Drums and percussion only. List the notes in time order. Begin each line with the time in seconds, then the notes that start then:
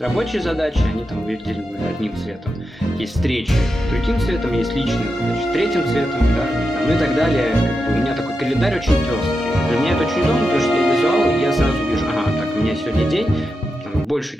0.07 taiko
0.76 taiko
2.47 taiko mid
2.81 taiko high
3.16 taiko low
3.48 concert bass drum, taiko, crash
4.17 taiko low-mid
6.21 taiko
6.87 taiko low-mid
8.87 taiko
9.55 taiko low-mid
11.58 taiko
12.26 taiko low-mid
13.28 taiko low-mid
13.63 taiko mid
13.96 taiko low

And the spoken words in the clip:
рабочие задачи, они там выделены одним цветом. Есть встречи другим цветом, есть личные задачи третьим цветом, да, ну и так далее. Как бы у меня такой календарь очень пестрый. Для меня это очень удобно, потому что я визуал, и я сразу вижу, ага, так, у меня сегодня день, там, большая